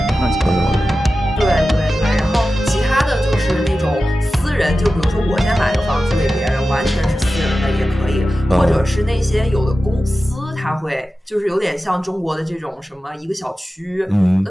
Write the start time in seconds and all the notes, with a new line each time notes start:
Already playing: C2 G2 C3 G3 F5
0.08 C1 D#4 G5, floor tom, mid tom
0.40 C1 C3, kick, floor tom
0.73 G3, mid tom
0.89 floor tom
1.05 G1 D#4, kick
1.36 C1 G3
1.41 F5
1.58 D#5
1.69 G#1 G#2, kick, floor tom
1.89 C5
2.01 G#1 G#3
2.05 C5
2.19 floor tom
2.34 G#1 C4, kick, snare
2.67 G#1 G#4, floor tom, mid tom
3.00 G#1 C4, kick, floor tom
3.33 D#4, mid tom
3.50 floor tom
3.67 D#2 G#4, kick
4.00 G#1 D#4
4.34 F1 F2, kick, floor tom
4.68 F1 F3
4.86 floor tom
5.03 F1 G#3, kick, mid tom
5.38 F1 F4 F5, floor tom, mid tom
5.56 D#5, mid tom
5.74 F1 G#3, kick, floor tom
5.94 A#4
6.11 C4 C5, mid tom
6.29 floor tom
6.47 C2 F4 C5, kick
6.84 F1 C4, snare
7.04 floor tom
7.21 C1 C2 G2 C3 G3, kick, crash
7.25 E4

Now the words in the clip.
乱七八糟的。对对对，然后其他的就是那种私人，就比如说我现在买个房租给别人，完全是私人的也可以，或者嗯。是那些有的公司他会就是有点像中国的这种什么一个小区，嗯。